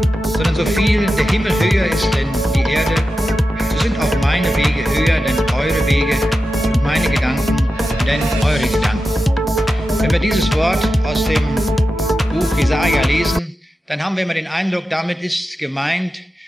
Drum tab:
CC |----------------|----------------|----------------|----------------|
HH |x-oxx-oxx-oxx-ox|x-oxx-oox-oxx-ox|x-oxx-oxx-oxx-ox|x-oxx-oox-oxx-ox|
CP |----x------xx---|----x------xx---|----x------xx---|----x------xx---|
SD |-r-r-r--r-r-r--r|r-r-r--r-r-r--r-|r-r--r-r-r--r-r-|r--r-r-r--r-r-r-|
BD |o---o---o---o---|o---o---o---o---|o---o---o---o---|o---o---o---o---|

CC |----------------|x---------------|----------------|----------------|
HH |x-oxx-oxx-oxx-ox|x-oxx-oox-oxx-ox|x-oxx-oxx-oxx-ox|x-oxx-oox-oxx-ox|
CP |----x------xx---|----x------xx---|----x------xx---|----x------xx---|
SD |-r-r-r--r-r-r--r|r-r-r--r-r-r--r-|r-r--r-r-r--r-r-|r--r-r-r--r-r-r-|
BD |o---o---o---o---|o---o---o---o---|o---o---o---o---|o---o---o---o---|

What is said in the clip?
sondern so viel der Himmel höher ist denn die Erde, so sind auch meine Wege höher denn eure Wege und meine Gedanken denn eure Gedanken. Wenn wir dieses Wort aus dem Buch Jesaja lesen, dann haben wir immer den Eindruck, damit ist gemeint,